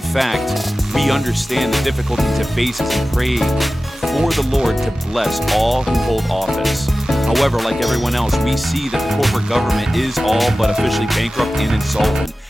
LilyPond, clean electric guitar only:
\new Staff \with { instrumentName = "Clean electric guitar" } { \time 4/4 \key e \major \tempo 4 = 195 << { r1 | r1 | r1 | r1 |
r1 | r1 | r1 | r1 |
r2 r8 e''8 gis''4 | r1 | } \\ { r4 <b e' fis'>8 r4. <b e' gis'>8 r8 | r4 <cis' e' a'>8 r4. <cis' e' a'>8 r8 | r4 <cis' e' a'>8 r4. <cis' e' a'>8 r8 | r4 <b e' gis'>8 r4. <b e' fis'>8 r8 |
r4 <b e' gis'>8 r4. <b e' gis'>8 r8 | r4 <cis' e' a'>8 r4. <cis' e' a'>8 r8 | r4 <cis' e' a'>8 r4. <cis' e' a'>8 r8 | r4 <b e' gis'>8 r4. <b e' gis'>8 r8 |
r4 <b e' b'>8 r4. <b e' gis'>8 r8 | r4 <cis' e' a'>8 r4. <cis' e' a'>8 r8 | } >> }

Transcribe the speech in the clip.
fact, we understand the difficulties it faces and pray for the Lord to bless all who hold office. However, like everyone else, we see that the corporate government is all but officially bankrupt and insolvent.